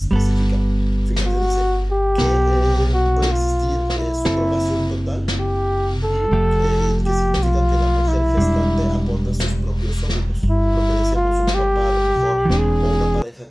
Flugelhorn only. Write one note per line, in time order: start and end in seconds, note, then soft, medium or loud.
1.26 1.85 F#4 medium
1.92 2.87 G4 medium
2.94 3.33 F#4 medium
3.32 3.95 F4 medium
3.98 4.93 E4 medium
5.39 5.98 G4 medium
6.04 6.99 A4 medium
7.06 7.45 G4 medium
7.43 8.09 F4 medium
8.08 9.08 E4 medium
10.50 11.11 E4 medium
11.15 11.56 F4 medium
11.55 12.60 G4 medium
12.59 13.22 G#4 medium